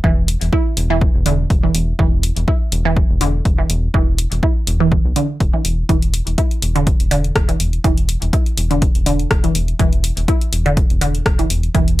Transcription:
0.04 E1 E3, kick
0.28 open hi-hat
0.41 E1, open hi-hat
0.53 E4, kick
0.77 E1, open hi-hat
0.90 E3
1.01 kick
1.15 E1
1.26 D3, open hi-hat
1.50 E1, kick, open hi-hat
1.63 E3
1.75 E1, open hi-hat
1.99 E1 E3, kick
2.23 open hi-hat
2.36 E1, open hi-hat
2.48 E4, kick
2.72 E1, open hi-hat
2.85 E3
2.97 kick
3.10 E1
3.21 D3, open hi-hat
3.45 E1, kick, open hi-hat
3.59 E3
3.70 E1, open hi-hat
3.94 E1 E3, kick
4.18 open hi-hat
4.32 E1, open hi-hat
4.43 E4, kick
4.67 E1, open hi-hat
4.80 E3
4.92 kick
5.05 B1
5.16 D3, open hi-hat
5.40 D1, kick, open hi-hat
5.54 E3
5.65 E1, open hi-hat
5.89 E1 E3, kick, closed hi-hat
6.02 closed hi-hat
6.14 open hi-hat
6.27 E1, open hi-hat
6.38 E4, kick, closed hi-hat
6.51 closed hi-hat
6.62 E1, open hi-hat
6.76 D3, closed hi-hat
6.87 kick, closed hi-hat
7.00 E1, closed hi-hat
7.11 D3, open hi-hat
7.24 closed hi-hat
7.36 E1, kick, cross-stick, open hi-hat
7.49 E3, closed hi-hat
7.60 E1, open hi-hat
7.73 closed hi-hat
7.84 E1 E3, kick, closed hi-hat
7.98 closed hi-hat
8.09 open hi-hat
8.22 E1, open hi-hat
8.33 E4, kick, closed hi-hat
8.46 closed hi-hat
8.57 E1, open hi-hat
8.71 D3, closed hi-hat
8.82 kick, closed hi-hat
8.95 E1, closed hi-hat
9.06 D3, open hi-hat
9.19 closed hi-hat
9.31 E1, kick, cross-stick, open hi-hat
9.44 E3, closed hi-hat
9.55 E1, open hi-hat
9.68 closed hi-hat
9.79 E1 E3, kick, closed hi-hat
9.93 closed hi-hat
10.04 open hi-hat
10.17 E1, open hi-hat
10.28 E4, kick, closed hi-hat
10.41 closed hi-hat
10.53 E1, open hi-hat
10.66 D3, closed hi-hat
10.77 kick, closed hi-hat
10.90 E1, closed hi-hat
11.01 D3, open hi-hat
11.15 closed hi-hat
11.26 E1, kick, cross-stick, open hi-hat
11.39 E3, closed hi-hat
11.50 E1, open hi-hat
11.63 closed hi-hat
11.75 E1 E3, kick, closed hi-hat
11.88 closed hi-hat

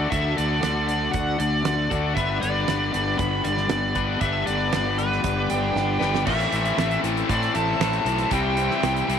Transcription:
Already playing: A3 D4 F#4 A4 D5
0.10 D2 D3 D4 F#4 A4 E5, kick, closed hi-hat
0.37 D2 D5, closed hi-hat
0.63 D2, snare, closed hi-hat
0.88 D5, closed hi-hat
1.12 D2 F#5, kick, closed hi-hat
1.38 D2 D5, closed hi-hat
1.65 D2, snare, closed hi-hat
1.90 D2 D3 D4 F#4 A4, kick, closed hi-hat
2.15 G1 G3 B3 D4 G4 B4 D5 E5, kick, closed hi-hat
2.41 G1 D5, closed hi-hat
2.68 G1, snare, closed hi-hat
2.93 G1 D5, closed hi-hat
3.18 G1 B5, kick, closed hi-hat
3.44 G1 D5, closed hi-hat
3.57 snare
3.69 G1, snare, closed hi-hat
3.95 G3 B3 D4 B4, kick, closed hi-hat
4.20 G1 G3 B3 D4 B4 E5, kick, closed hi-hat
4.47 G1 D5, closed hi-hat
4.73 G1 D5, snare, closed hi-hat
4.98 B4, closed hi-hat
5.12 snare
5.24 G1, kick, closed hi-hat
5.50 G1 G5, closed hi-hat
5.76 G1, snare
6.00 G1 G3 B3 D4 B4, snare
6.15 snare
6.26 A1 A2 E3 A3 C4 C#4 E4 F4 A#4 E5 F5, kick, crash
6.40 closed hi-hat
6.45 C4 E4 A4 E5
6.52 A1 A2 E3 A3 C4 E4, closed hi-hat
6.65 closed hi-hat
6.77 A1 A2 E3 A3 C4 E4, snare, closed hi-hat
6.91 closed hi-hat
7.03 A1 A2 E3 A3 C4 E4, closed hi-hat
7.17 closed hi-hat
7.29 A2 E3 A3 C4 E4 D5, kick, closed hi-hat
7.43 closed hi-hat
7.55 A1 A2 E3 A3 C4 E4 A5, closed hi-hat
7.80 A1 A2 E3 A3 C4 E4, snare, closed hi-hat
7.93 closed hi-hat
8.05 B1 A2 E3 A3 C4 E4, closed hi-hat
8.18 closed hi-hat
8.31 C2 C3 E3 G3 C4 E4 G4 E5 G5, kick, closed hi-hat
8.56 C3 E3 G3 C4 E4, closed hi-hat
8.71 snare
8.83 C2 C3 E3 G3 C4 E4, snare, closed hi-hat
8.96 closed hi-hat
9.08 C2 C3 E3 G3 C4 E4, closed hi-hat

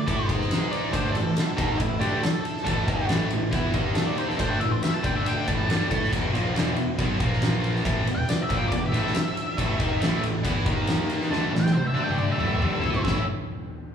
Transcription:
Already playing: D5
0.07 A2 A3 E4 A4, kick, ride
0.28 G#2 G#3 D#4 G#4, kick, ride
0.41 snare
0.51 snare, ride
0.71 D5, ride
0.92 D2 D3 A3 D4 C5, kick, ride
1.13 A1 A2 E3 A4, ride
1.37 snare, ride
1.57 D#2 D#3 A#3 D#4, kick, ride
1.78 A1 A2 E3 E4, kick, ride
2.00 D2 D3 A3 D4 G4, ride
2.23 A4, snare, ride
2.45 ride
2.57 snare
2.64 A1 A2 E3 A3, kick, ride
2.87 D#2 D#3 A#3 D#4, kick, ride
3.08 A1 A2 E3 A3, snare, ride
3.30 A1 A2 E3, ride
3.51 E2 E3 B3 E4, kick, ride
3.74 D#2 D#3 A#3 D#4, kick, ride
3.95 A4, snare, ride
4.07 D5
4.18 C5, ride
4.28 A4, snare
4.38 D2 D3 A3 D4 C5, kick, ride
4.50 G5
4.60 A1 A2 E3 E5, ride
4.72 C5
4.83 E5, snare, ride
4.94 A5
5.03 D2 D3 A3 D4 G5, kick, ride
5.16 E5
5.26 G5, ride
5.47 A1 A2 E3 A3 A5, kick, ride
5.68 G1 G2 D3 G3, snare, ride
5.91 A2 A3 E4 A4, kick, ride
6.04 snare
6.11 E1 E2 B2 E3, kick, ride
6.33 A#1 A#2 F3 A#3, ride
6.53 E1 E2 B2 E3, ride
6.57 snare
6.76 E1 E2 B2, ride
6.99 B1 B2 F#3 B3, kick, ride
7.20 A#1 A#2 F3 A#3, kick, ride
7.33 snare
7.42 snare, ride
7.64 ride
7.76 snare
7.85 A1 A2 E3 A3, kick, ride
8.06 E1 E2 B2, ride
8.15 G5
8.29 D5, snare, ride
8.42 E5
8.50 A#1 A#2 F3 A#3, kick, ride
8.56 G5
8.69 E1 E2 B2 D5, kick, ride
8.86 E5
8.92 A1 A2 E3 A3, ride
9.00 E5
9.07 snare
9.15 snare, ride
9.37 ride
9.57 A1 A2 E3 A3, kick, ride
9.79 D#2 D#3 A#3 D#4, kick, ride
10.00 A1 A2 E3 A3, snare, ride
10.22 A1 A2 E3, ride
10.44 E2 E3 B3 E4, kick, ride
10.66 D#2 D#3 A#3 D#4, kick, ride
10.87 snare, ride
11.10 ride
11.21 snare
11.29 D2 D3 A3 D4, snare
11.51 A1 A2 E3
11.55 snare
11.60 G5
11.66 snare
11.72 C5, high tom
11.87 E5
11.94 D2 D3 A3 D4, high tom
12.04 G5
12.09 mid tom
12.18 D5, mid tom
12.32 E5
12.38 A1 A2 E3 A3, mid tom
12.47 E5
12.51 mid tom
12.59 G1 G2 D3 G3, mid tom
12.80 A2 A3 E4 A4
12.84 floor tom
12.94 floor tom
13.03 A1 A2 E3 A3 C#4 E4 E5, kick, snare

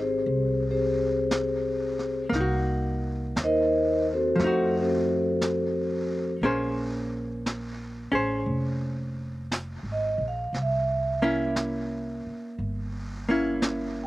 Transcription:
Already playing: G#1 G#3 C4 D#4
0.00 C4 G4 G#4 C5
0.26 C2, brush sweep
0.70 C4 G4 G#4 C5
1.31 brush sweep, snare, hi-hat pedal
1.99 snare
2.30 C2 A#3, brush sweep, snare
2.36 D#4
2.41 F#4
3.36 D#2, brush sweep, snare, hi-hat pedal
3.44 D#4 A#4 C5 D#5
4.13 C4 F#4 A4 C5
4.36 F2 F3, brush sweep, snare
4.40 A3
4.44 D#4 F#4
4.80 C4 F#4 A4 C5
5.41 brush sweep, snare, hi-hat pedal
6.41 A#1 A#3 C#4 G#4 C5, brush sweep
7.46 brush sweep, snare, hi-hat pedal
8.12 A1 C#4 G#4 C5
8.46 F1, brush sweep
9.51 brush sweep, snare, hi-hat pedal
9.83 G#1
9.92 D#5
10.18 A#1
10.28 F5
10.53 C2, brush sweep, snare
10.62 E5
11.22 A#3 C#4 E4
11.56 brush sweep, snare, hi-hat pedal
12.26 muted upright bass stroke
12.59 G1, brush sweep
13.29 A#3 C#4 E4
13.62 brush sweep, snare, hi-hat pedal
14.04 G5

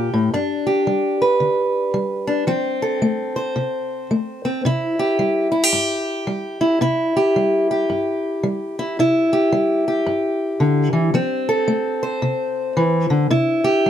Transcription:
Already playing: A#2 G4
0.14 A2
0.34 G2 D4
0.67 G4
0.87 G3
1.22 B4
1.40 D3
1.94 G3
2.27 D4
2.47 F3 C4
2.82 A4
3.02 A3
3.36 C5
3.56 C3
4.11 A3
4.45 C4
4.65 C3 E4
4.99 G4
5.19 G3
5.52 E4
5.64 G4
5.73 G2
6.27 G3
6.61 E4
6.81 C3 E4
7.17 G4
7.36 G3
7.71 G4
7.90 G2
8.43 G3
8.79 E4
8.99 C3 E4
9.33 G4
9.52 G3
9.88 G4
10.06 G2
10.60 D3
10.93 E3
11.14 F3 C4
11.49 A4
11.68 A3
12.03 C5
12.22 C3
12.77 E3
13.10 D3
13.30 C3 E4
13.64 G4
13.86 G3

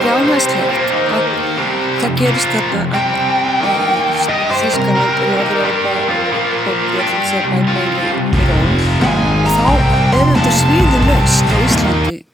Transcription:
Already playing: C5
0.01 D#3 A#3 D#4
0.24 C3 G3 C4
0.69 A#2 F3 A#3
0.91 D#3 A#3 D#4
1.57 C3 G3 C4
2.03 F2 C3
2.25 A#2 F3 A#3
2.70 F2 C3
2.94 C3 G3 C4 G5
3.60 D#3 A#3 D#4
4.28 G3 D4 G4 D#5
4.51 C5
4.73 C3 G3 A#4
4.95 C3 G3 C4
5.40 D#3 A#3 D#4
5.63 G3 D4 G4
6.08 F3 C4 F4
6.31 A#2 F3 A#3
6.99 G3 D4 G4
7.44 C3 G3
7.67 F3 C4 F4
8.11 C3 G3
8.33 F1 F2 C3 F3, kick, open hi-hat
8.78 open hi-hat
9.00 G#1 G#2 D#3 G#3 G#5, snare, open hi-hat
9.45 A#5, open hi-hat
9.68 C2 C3 G3 C4 G5, kick, open hi-hat
10.12 F1 F2 C3 C6, open hi-hat
10.35 F1 F2 C3 F3 A5, snare, open hi-hat
10.79 G#1 G#2 D#3 G#3, kick, open hi-hat
10.93 snare
11.02 C2 C3 G3 C4, kick, open hi-hat
11.47 A#1 A#2 F3 A#3, open hi-hat
11.70 D#2 D#3 A#3 D#4, snare, open hi-hat

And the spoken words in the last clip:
brjálæðslegt að það gerist þarna að uh, Þískaland og Norður-Europa og Breitland segja bæ-bæ við Róm og þá eru þetta sviði löst á Íslandi